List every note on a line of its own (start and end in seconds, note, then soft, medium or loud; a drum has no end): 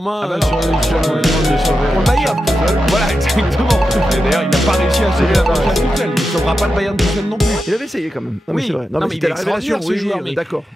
0.42 1.02 G#1 loud
0.42 2.04 D#3 medium
0.42 3.67 G#3 medium
0.42 2.04 B3 medium
0.42 0.96 D#5 medium
0.42 kick loud
0.42 closed hi-hat medium
0.53 low woodblock medium
0.62 closed hi-hat medium
0.73 low woodblock medium
0.83 closed hi-hat medium
1.03 1.35 D#5 medium
1.03 closed hi-hat medium
1.24 2.05 D#1 loud
1.24 snare loud
1.24 closed hi-hat medium
1.44 1.99 F#5 medium
1.44 closed hi-hat medium
1.65 closed hi-hat medium
2.06 3.69 E3 medium
2.06 3.69 C#4 medium
2.06 2.37 G#5 medium
2.06 kick loud
2.06 closed hi-hat medium
2.17 low woodblock medium
2.27 closed hi-hat medium
2.38 low woodblock soft
2.47 3.07 B1 medium
2.47 3.63 E5 medium
2.47 closed hi-hat medium
2.68 closed hi-hat medium
2.88 snare loud
2.88 closed hi-hat medium
3.09 3.48 C#2 medium
3.09 closed hi-hat medium
3.29 closed hi-hat medium
3.50 3.69 C#2 loud
3.70 4.31 F#1 medium
3.70 5.33 F#3 medium
3.70 5.33 A#3 medium
3.70 5.33 C#4 medium
3.70 4.25 C#5 loud
3.70 kick loud
3.70 closed hi-hat medium
3.82 low woodblock medium
3.91 closed hi-hat medium
4.02 low woodblock soft
4.11 closed hi-hat medium
4.32 4.63 D#5 medium
4.32 closed hi-hat medium
4.53 5.33 C#2 loud
4.53 snare loud
4.53 closed hi-hat medium
4.73 5.27 C#5 loud
4.73 closed hi-hat medium
4.94 closed hi-hat medium
5.35 5.54 E1 loud
5.35 6.97 E3 medium
5.35 6.97 G#3 medium
5.35 6.98 B3 medium
5.35 5.66 B4 medium
5.35 kick loud
5.35 closed hi-hat medium
5.46 low woodblock medium
5.55 5.74 E1 loud
5.55 closed hi-hat medium
5.67 low woodblock medium
5.76 5.95 E1 loud
5.76 6.92 G#4 medium
5.76 closed hi-hat medium
5.96 closed hi-hat medium
6.17 snare loud
6.17 closed hi-hat medium
6.38 6.77 B1 medium
6.38 closed hi-hat soft
6.58 closed hi-hat medium
6.99 7.11 G#1 loud
6.99 7.18 D#3 medium
6.99 7.18 G#3 medium
6.99 7.18 B3 medium
6.99 7.11 G#4 medium
6.99 kick loud
6.99 snare medium
7.40 7.59 G#1 medium
7.40 7.56 G#4 medium
7.40 kick loud
7.40 crash medium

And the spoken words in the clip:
main Ah bah euh, sur, sur le pour le Bayern. Tout seul. Voilà, exactement. Et D'ailleurs, il n'a pas réussi à sauver la tout seul. Il sauvera pas le Bayern tout seul non plus. Il avait essayé quand même. Non, mais Oui. c'est vrai. Non, Non, mais mais il est extraordinaire, ce Oui, joueur, d'accord.